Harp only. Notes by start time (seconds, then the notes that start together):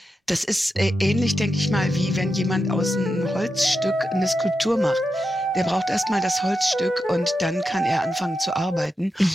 0.75 G2
1.04 D3
1.25 D4
1.55 B3
1.74 C3
2.05 G3
2.24 G4
2.55 E4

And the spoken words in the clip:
Das ist äh, ähnlich, denke ich mal, wie wenn jemand aus einem Holzstück eine Skulptur macht. Der braucht erstmal das Holzstück und dann kann er anfangen zu arbeiten.